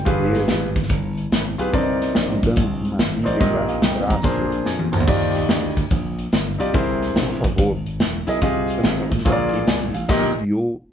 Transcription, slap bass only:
0.06 G1
0.48 G#1
0.90 G1
1.32 G#1
1.59 B1
1.73 C2
2.15 A#1
2.57 C2
2.99 G#1
3.26 A1
3.41 A#1
3.82 C2
4.24 A#1
4.66 F2
4.94 D2
5.08 D#2
5.49 D2
5.91 A#1
6.32 G1
6.60 B1
6.74 C2
7.16 A#1
7.58 G#1
8.00 E1
8.27 B1
8.42 C2
8.84 G#1
9.25 A#1
9.67 C2
9.95 A1
10.09 A#1

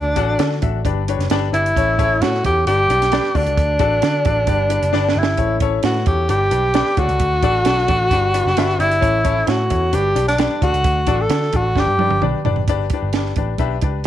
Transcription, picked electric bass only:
Already playing: D2
0.16 A1
0.39 D3
0.63 A1
0.85 G1
1.19 F#1
1.30 G1
1.53 G1
1.76 A1
2.21 A2
2.44 E2
2.66 G1
2.89 B1
3.35 D2
3.46 C#2
3.57 D2
3.80 A1
4.03 D3
4.26 A1
4.47 G1
4.82 F#1
4.94 G1
5.15 G1
5.38 A1
5.84 A2
6.07 E2
6.29 G1
6.51 B1
6.98 D2
7.08 C#2
7.20 D2
7.42 A1
7.66 B1
7.89 A1
8.11 G1
8.45 F#1
8.57 G1
8.79 G1
9.03 A1
9.48 A2
9.71 E2
9.93 G1
10.16 B1
10.62 D2
10.73 C#2
10.85 D2
11.07 A1
11.29 D3
11.53 A1
11.76 G1
11.87 G2
11.98 G2
12.11 G1
12.23 B1
12.45 F#1
12.68 G1
13.02 G1
13.37 A1
13.58 B1
13.82 C#2

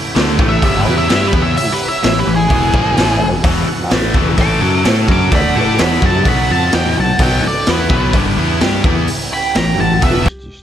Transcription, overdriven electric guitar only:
0.15 D3 A3 D4
0.39 A2 E3 A3
0.62 G2 D3 G3
0.85 E3 B3 E4
1.09 G3 D4 G4
1.32 E3 B3 E4
2.03 A2 E3
2.27 A2 E3
2.50 E2 B2 E3
2.73 A#2 F3 A#3
2.97 A2 E3 A3
3.20 E2 B2
3.44 E2 B2 E3
3.67 muted overdriven electric guitar stroke
3.90 A2 E3 A3
4.14 E2 B2 E3
4.37 A2 E3 A3
4.61 F#3 C#4 F#4
4.84 A3 E4 A4
5.07 F#3 C#4 F#4
5.32 D3 A3 D4
5.55 A3 E4 A4
5.79 E3 B3 E4
6.03 F#3 C#4 F#4
6.26 B2 F#3 B3
6.50 F3 C4 F4
6.73 E3 B3 E4
6.96 B2 F#3
7.20 B2 F#3 B3
7.45 muted overdriven electric guitar stroke
7.68 E3 B3 E4
7.90 B2 F#3 B3
8.13 G2 D3 G3
8.37 E3 B3 E4
8.61 G3 D4 G4
8.83 E3 B3 E4
9.55 A2 E3
9.78 A2 E3
10.02 E2 B2 E3

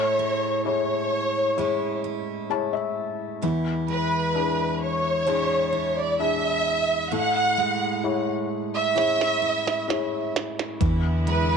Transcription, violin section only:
Already playing: C#5
0.66 C#5
3.89 B4
4.82 C#5
5.97 D5
6.20 E5
7.14 F#5
8.74 E5
11.29 B4

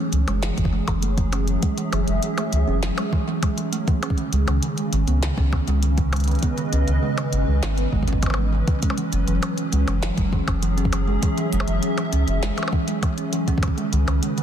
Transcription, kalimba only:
0.13 E3
0.28 G#3
0.43 E3
0.58 E3
0.73 G#3
0.88 E3
1.03 A3
1.18 E3
1.33 C#4
1.48 E3
1.63 G#3
1.78 E3
1.93 E3
2.08 G#3
2.23 E3
2.38 A3
2.53 E3
2.68 C#4
2.83 E3
2.98 G#3
3.13 E3
3.28 E3
3.43 G#3
3.58 E3
3.73 A3
3.88 E3
4.03 C#4
4.18 D#3
4.33 G#3
4.48 D#3
4.63 D#3
4.78 G#3
4.93 D#3
5.08 B3
5.23 D#3
5.38 C#4
5.53 D#3
5.68 G#3
5.83 D#3
5.98 D#3
6.13 G#3
6.28 D#3
6.43 B3
6.58 D#3
6.73 C#4
6.88 D#3
7.03 G#3
7.18 D#3
7.33 D#3
7.48 G#3
7.63 D#3
7.78 B3
7.93 G#3
8.08 C#4
8.23 E3
8.38 G#3
8.53 E3
8.68 E3
8.83 G#3
8.98 E3
9.13 C#4
9.28 E3
9.43 C#4
9.58 E3
9.73 G#3
9.88 E3
10.03 E3
10.18 G#3
10.33 E3
10.48 C#4
10.63 E3
10.78 C#4
10.93 E3
11.08 G#3
11.23 E3
11.38 E3
11.53 G#3
11.68 E3
11.83 C#4
11.98 E3
12.13 C#4
12.28 E3
12.43 G#3
12.58 E3
12.73 E3
12.88 G#3
13.03 E3
13.18 C#4
13.33 E3
13.48 C#4
13.63 D#3
13.78 G#3
13.93 D#3
14.08 D#3
14.23 G#3
14.38 D#3

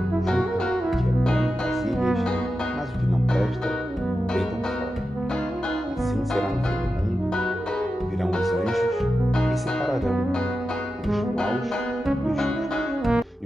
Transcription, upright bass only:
Already playing: F#2
0.93 B1
1.92 F#2
2.94 B1
3.97 F#2
4.96 C#2
5.97 G#1
6.50 B1
6.65 A#1
6.84 G#1
6.99 F#2
8.00 F#2
9.00 B1
10.02 F#2
11.04 G#2
12.05 C#2
13.04 A#1

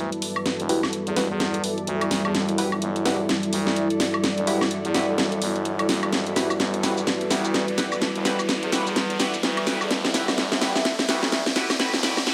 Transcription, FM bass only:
Already playing: D2
0.60 E1
1.07 E2
1.16 E1
1.30 E2
1.87 D2
2.25 E2
2.35 E1
2.82 G1
3.53 D2
4.38 E1
4.85 E2
4.94 E1
5.08 E1
5.42 G1
5.89 F#1
6.13 E1
6.60 G1
7.31 D2
8.15 E1
8.63 E2
8.72 E1
8.86 E2
9.43 D2
9.81 E2
9.90 E1
10.38 G1
11.08 D2
11.93 E1

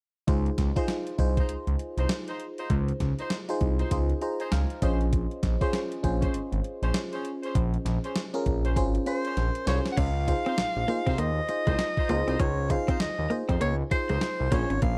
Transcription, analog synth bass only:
0.28 C#2
0.58 C#2
1.19 C2
1.49 C#2
1.67 C#2
1.97 C2
2.70 C#2
3.00 C#2
3.61 C2
3.91 C#2
4.52 C#2
4.82 A#1
5.43 A#1
6.04 A#1
6.34 G#1
6.52 G#1
6.82 A#1
7.55 A#1
7.85 A#1
8.46 A#1
8.76 G#1
9.37 A#1
9.67 C2
9.97 C#2
10.58 A#1
10.76 A#1
11.07 C2
11.18 D#2
11.67 C2
12.09 C#2
12.28 C2
12.40 C#2
13.00 D#2
13.19 D#2
13.49 F2
13.61 C#2
14.10 C#2
14.40 C2
14.52 A#1
14.70 G#1
14.82 A#1

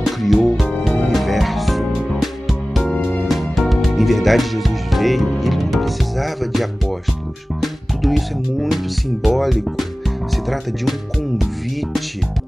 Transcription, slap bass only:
0.33 A#1
0.60 F1
0.87 G#1
1.14 C2
1.41 A1
1.68 A#1
2.09 C#2
2.49 C#2
2.76 D#2
3.03 F#2
3.30 D#2
3.57 G#1
4.26 G#1
4.65 A#1
4.92 A#1
5.20 C#2
5.46 F2
5.74 A1
6.00 A#1
6.42 A#2
6.54 G#2
7.08 D#2
7.50 D#2
7.62 D#3
7.89 G#1
8.04 G1
8.16 G#1
8.58 G#2
8.70 F#2
9.25 F2
9.66 D#2
9.79 F2
10.06 C2
10.20 A1
10.33 A#1
10.74 A#2
10.87 G#2
11.41 D#2
11.82 D#2
11.95 D#3
12.22 G#1
12.36 G1

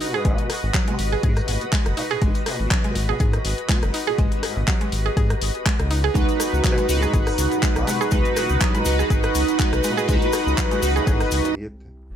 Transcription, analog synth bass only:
0.25 G#1
0.63 G#1
0.99 G#1
1.23 G#2
1.48 G#1
1.86 F#1
2.22 G#1
2.60 G#1
2.96 G#1
3.20 G#2
3.45 G#1
3.83 F#1
4.18 G#1
4.56 G#1
4.92 G#1
5.17 G#2
5.42 G#1
5.79 C#2
6.15 C#2
6.53 C#2
6.89 C#2
7.14 G#1
7.38 C#2
7.76 B1
8.12 C#2
8.50 C#2
8.86 C#2
9.10 G#1
9.35 C#2
9.73 B1
10.09 C#2
10.47 C#2
10.82 C#2
11.07 G#1
11.32 C#2

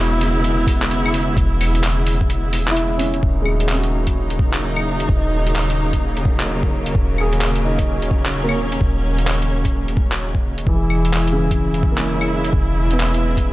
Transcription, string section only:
Already playing: C#3 G#3 B3 E4
3.23 C#3 F#3 A#3 D#4
6.95 C#4
10.67 C#3 G#3 E4

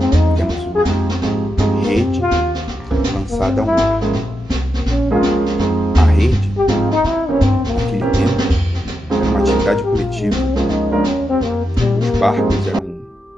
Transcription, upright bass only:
Already playing: F2
0.12 E2
0.49 D#2
0.85 F2
1.22 G#2
1.57 G2
1.95 F2
2.31 D#2
2.68 C2
2.79 A#1
2.92 G1
3.03 A#1
3.16 G1
3.29 E1
3.41 G1
3.77 G#1
4.13 A#1
4.50 C2
4.85 A#1
5.22 C#2
5.58 F2
5.96 D#2
6.31 G2
6.67 G#2
7.04 C3
7.41 G2
7.53 E2
7.65 C2
7.77 A#2
8.13 G2
8.50 F2
8.85 D#2
9.22 C2
9.59 G#1
9.95 A#1
10.31 C2
10.67 C#2
11.04 D#2
11.41 F2
11.77 A#2
12.14 G#2
12.50 G2

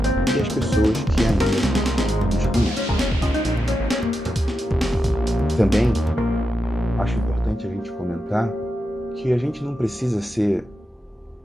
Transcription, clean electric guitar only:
0.04 C4
0.27 C4
0.39 G#3
0.72 C4
1.75 G#3
1.98 G#3
2.09 G#3
2.54 A#3
2.77 C#4
2.89 G#3
2.99 C#4
3.34 D#4
3.45 D#4
3.68 C#4
3.90 C#4
4.03 A#3
6.18 A#3

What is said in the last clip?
e as pessoas que ainda desconhecem. Também acho importante a gente comentar que a gente não precisa ser